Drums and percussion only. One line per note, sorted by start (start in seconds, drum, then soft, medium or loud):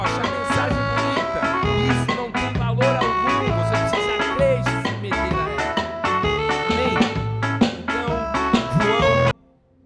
0.06 closed hi-hat medium
0.24 cross-stick loud
0.52 closed hi-hat loud
0.71 kick loud
0.98 closed hi-hat medium
1.16 cross-stick loud
1.44 closed hi-hat medium
1.63 kick loud
1.90 closed hi-hat medium
2.08 cross-stick loud
2.36 closed hi-hat medium
2.55 kick loud
2.82 closed hi-hat loud
3.01 cross-stick loud
3.29 closed hi-hat medium
3.47 kick loud
3.74 closed hi-hat medium
3.93 cross-stick loud
4.21 closed hi-hat loud
4.39 kick loud
4.66 closed hi-hat medium
4.85 cross-stick loud
5.13 closed hi-hat medium
5.31 kick loud
5.58 closed hi-hat medium
5.77 cross-stick loud
6.05 closed hi-hat medium
6.23 kick loud
6.50 closed hi-hat medium
6.69 snare medium
6.85 mid tom medium
7.00 snare loud
7.15 kick loud
7.42 closed hi-hat medium
7.61 snare loud
7.89 closed hi-hat medium
8.08 kick medium
8.35 closed hi-hat medium
8.53 snare loud
8.81 closed hi-hat medium
8.99 kick loud
9.27 closed hi-hat medium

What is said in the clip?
achar a mensagem bonita, isso não tem valor algum, você precisa crer e se submeter a ela. Amém? Então, João